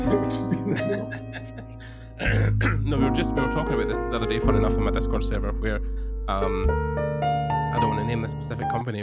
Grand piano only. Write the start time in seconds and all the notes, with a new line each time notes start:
0.00 B3 C4
0.06 D#4 G4 D5
0.79 D#5
2.97 A#3 C4 D#4
3.03 F#4
3.37 A#4
3.66 G#4
3.93 F4
4.21 G#4
4.42 A#3 C4
4.49 F4 A4
4.53 A3
6.42 A4
6.69 A#4
6.97 D5
7.22 F5
7.50 A5
7.77 A#5
8.62 G5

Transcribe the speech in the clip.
back to being in the no, we were just we were talking about this the other day, fun enough, in my Discord server where um I don't want to name the specific company,